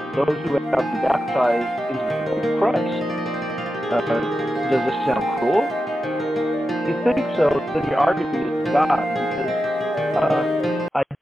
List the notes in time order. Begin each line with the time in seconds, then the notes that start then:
Already playing: A#3 C4 D#4 F4 G4 A#4 C5
0.13 D#3
0.30 A#4
0.46 A#3
0.64 F5
0.79 F3 C5 G#5
0.95 A#4 G5
1.28 C4 F5
1.44 C5 F5
1.61 F4
1.77 G4 D#5
1.94 D#4 D#5
2.10 D#3
2.26 A#4 C5
2.43 A#3 A#4
2.60 D5
2.76 F3 C5
2.92 F5
3.01 D#5
3.10 D5
3.18 D#5
3.26 C4 D5
3.34 C5
3.42 D5
3.50 D#5
3.58 F4 F5
3.66 F4
3.74 G4
3.83 G#4
3.91 F4
3.99 G4
4.06 D#3 G#4
4.15 G4
4.23 G#4
4.32 A#4
4.39 A#3 G#4
4.47 A#4
4.55 C5 F5
4.63 G#4
4.72 F3 C5
4.88 A#4 G#5
5.21 C4 G5
5.37 C5 F5
5.54 F4 F5
5.70 G4 D#5
5.87 D#4 D#5
6.03 D#3 C5
6.20 A#4
6.36 A#3
6.54 D5
6.69 F3 C5
6.85 A#4
7.03 D#5
7.18 C4 D5
7.34 C5 D#5
7.51 F4 F5
7.67 G4 G5
7.83 D#4
8.00 D#3
8.17 A#4
8.33 A#3
8.49 A#4
8.65 F3 C5
8.80 C5 G5
8.97 F5
9.15 G#4 C5
9.31 C5
9.40 F5
9.45 C4 D#5
9.64 G4
9.80 G#4
9.95 D#3 D5
10.11 G4 D#5
10.27 D#4 A#4 D#5
10.60 F3 C5
10.80 C5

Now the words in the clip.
those who have been baptized into the body of Christ. Uh, does this sound cruel? If you think so, then your argument is God, because uh, I